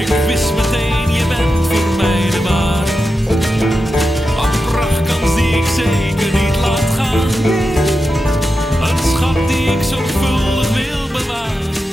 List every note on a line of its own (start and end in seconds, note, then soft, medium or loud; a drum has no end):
0.00 0.15 A2 medium
0.00 0.62 A4 medium
0.00 0.75 F#5 medium
0.10 0.49 D2 medium
0.10 1.11 D3 medium
0.10 shaker medium
0.34 shaker soft
0.43 1.21 E4 medium
0.51 shaker soft
0.58 0.97 A1 loud
0.58 0.90 D4 medium
0.58 shaker medium
0.66 shaker soft
0.74 shaker soft
0.82 shaker medium
0.90 1.76 D4 medium
1.06 1.32 E2 medium
1.06 shaker medium
1.15 shaker soft
1.21 2.78 E4 medium
1.31 shaker medium
1.38 1.51 B1 medium
1.38 1.69 E3 medium
1.47 shaker soft
1.54 1.93 E2 medium
1.54 shaker medium
1.70 2.07 E3 medium
1.70 2.85 C#5 medium
1.79 shaker soft
2.02 2.40 G2 medium
2.02 3.03 G2 medium
2.02 shaker medium
2.27 shaker soft
2.34 3.66 A4 medium
2.49 2.88 D2 loud
2.49 2.81 G3 medium
2.49 shaker medium
2.74 shaker soft
2.82 3.03 G3 medium
2.98 3.24 A2 loud
2.98 shaker medium
3.07 shaker soft
3.23 shaker medium
3.29 3.43 E2 medium
3.29 3.60 A2 medium
3.38 shaker soft
3.46 3.85 A2 medium
3.46 shaker medium
3.62 3.99 A2 medium
3.62 4.58 F#5 medium
3.70 shaker soft
3.79 shaker soft
3.93 4.33 D2 medium
3.93 4.95 D3 medium
3.93 shaker medium
4.18 shaker soft
4.25 5.82 E4 medium
4.42 4.81 A1 medium
4.42 4.74 D4 medium
4.42 shaker medium
4.74 5.59 D4 medium
4.90 5.16 E2 loud
4.90 shaker medium
5.15 shaker medium
5.22 5.35 B1 medium
5.22 5.52 E3 medium
5.31 shaker soft
5.38 5.77 E2 medium
5.38 shaker medium
5.53 5.90 E3 medium
5.53 6.68 C#5 medium
5.63 shaker medium
5.86 6.86 G2 medium
5.86 6.24 G2 loud
5.86 shaker medium
6.11 shaker soft
6.18 7.49 A4 medium
6.33 6.72 D2 loud
6.33 6.65 G3 medium
6.33 shaker medium
6.57 shaker soft
6.66 6.86 G3 medium
6.81 7.07 A2 loud
6.81 shaker medium
7.05 shaker soft
7.13 7.26 E2 medium
7.13 7.44 A2 medium
7.21 shaker soft
7.28 7.67 A2 medium
7.28 shaker medium
7.44 7.81 A2 medium
7.44 8.41 F#5 medium
7.53 shaker medium
7.76 8.15 D2 medium
7.76 8.77 D3 medium
7.76 shaker medium
7.85 shaker soft
8.01 shaker soft
8.09 8.89 E4 medium
8.17 shaker soft
8.25 8.63 A1 loud
8.25 8.56 D4 medium
8.25 shaker medium
8.49 shaker soft
8.57 9.42 D4 medium
8.72 8.97 E2 medium
8.72 shaker medium
8.89 10.46 E4 medium
8.96 shaker medium
9.04 9.17 B1 medium
9.04 9.34 E3 medium
9.19 9.58 E2 medium
9.19 shaker medium
9.36 9.72 E3 medium
9.36 10.50 C#5 medium
9.36 shaker soft
9.44 shaker medium
9.67 10.68 G2 medium
9.67 10.06 G2 medium
9.67 shaker medium
9.91 shaker medium
9.99 10.82 A4 medium
10.15 10.54 D2 medium
10.15 10.45 G3 medium
10.15 shaker medium
10.39 shaker soft
10.46 10.68 G3 medium
10.63 10.82 A2 loud
10.63 shaker medium
10.79 10.82 C#5 medium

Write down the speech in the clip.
Ik wist meteen, je bent voor mij de ware. Oh ja. Een prachtkans die ik zeker niet laat gaan. Nee. Een schat die ik zorgvuldig wil bewaren.